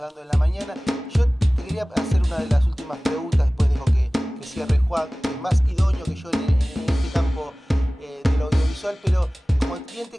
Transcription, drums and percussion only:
0.33 kick loud
0.33 closed hi-hat medium
0.33 muted conga medium
0.60 snare soft
0.60 closed hi-hat medium
0.60 muted conga soft
0.76 snare soft
0.87 snare medium
0.87 closed hi-hat medium
0.87 high conga medium
1.15 kick medium
1.15 closed hi-hat medium
1.41 kick medium
1.41 closed hi-hat medium
1.41 muted conga medium
1.58 snare soft
1.69 closed hi-hat medium
1.69 muted conga soft
1.69 low conga medium
1.96 snare loud
1.96 closed hi-hat medium
1.96 high conga medium
2.11 kick medium
2.24 open hi-hat medium
2.38 snare soft
2.38 high conga medium
2.51 kick loud
2.51 closed hi-hat medium
2.51 muted conga soft
2.78 snare soft
2.78 closed hi-hat medium
2.93 snare soft
3.05 snare loud
3.05 closed hi-hat medium
3.05 high conga medium
3.32 kick medium
3.32 closed hi-hat medium
3.60 kick medium
3.60 closed hi-hat medium
3.60 muted conga medium
3.75 snare soft
3.87 kick loud
3.87 closed hi-hat medium
3.87 muted conga soft
4.14 snare loud
4.14 closed hi-hat medium
4.14 high conga medium
4.43 open hi-hat medium
4.56 snare soft
4.56 high conga medium
4.69 kick loud
4.69 closed hi-hat medium
4.69 muted conga soft
4.97 snare soft
4.97 closed hi-hat medium
4.97 muted conga soft
5.12 snare soft
5.24 snare medium
5.24 closed hi-hat medium
5.24 high conga medium
5.51 kick loud
5.51 closed hi-hat medium
5.78 kick medium
5.78 closed hi-hat medium
5.78 muted conga medium
5.93 snare soft
6.05 closed hi-hat medium
6.05 muted conga soft
6.05 low conga medium
6.33 snare loud
6.33 closed hi-hat medium
6.33 high conga medium
6.48 kick medium
6.61 open hi-hat medium
6.76 snare soft
6.76 high conga medium
6.88 kick loud
6.88 snare loud
6.88 crash medium
7.16 kick loud
7.16 snare loud
7.70 kick loud
7.70 snare loud
8.25 kick loud
8.25 snare loud
8.52 kick loud
8.52 snare medium
8.52 crash medium
9.07 kick loud
9.07 closed hi-hat medium
9.22 closed hi-hat soft
9.35 closed hi-hat medium
9.49 kick medium
9.49 snare soft
9.49 closed hi-hat soft
9.61 snare medium
9.61 closed hi-hat medium
9.76 closed hi-hat soft
9.88 open hi-hat medium
10.04 closed hi-hat soft

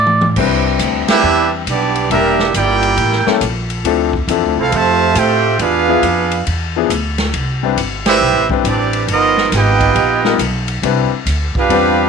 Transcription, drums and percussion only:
0.06 mid tom medium
0.21 mid tom loud
0.36 kick medium
0.36 crash loud
0.79 hi-hat pedal medium
0.79 ride medium
1.08 snare loud
1.08 ride medium
1.67 hi-hat pedal medium
1.67 ride medium
1.95 ride medium
2.11 ride medium
2.39 snare medium
2.54 hi-hat pedal medium
2.54 ride medium
2.83 ride medium
2.97 ride medium
3.12 snare soft
3.27 snare medium
3.41 hi-hat pedal medium
3.41 ride medium
3.70 ride medium
3.85 ride medium
4.13 kick medium
4.28 hi-hat pedal medium
4.28 ride medium
4.72 ride medium
5.15 hi-hat pedal medium
5.15 ride medium
5.59 ride medium
6.03 hi-hat pedal medium
6.03 ride medium
6.31 ride medium
6.47 ride medium
6.90 hi-hat pedal medium
6.90 ride medium
7.18 snare medium
7.18 ride medium
7.34 ride medium
7.77 hi-hat pedal medium
7.77 ride medium
8.06 snare loud
8.06 ride medium
8.50 kick medium
8.65 hi-hat pedal medium
8.65 ride medium
8.93 ride medium
9.08 ride medium
9.37 snare soft
9.52 snare soft
9.52 hi-hat pedal medium
9.52 ride medium
9.81 kick medium
9.81 ride medium
9.96 ride medium
10.25 snare medium
10.39 hi-hat pedal medium
10.39 ride medium
10.68 ride medium
10.83 ride medium
11.26 hi-hat pedal medium
11.26 ride medium
11.55 kick medium
11.70 ride medium

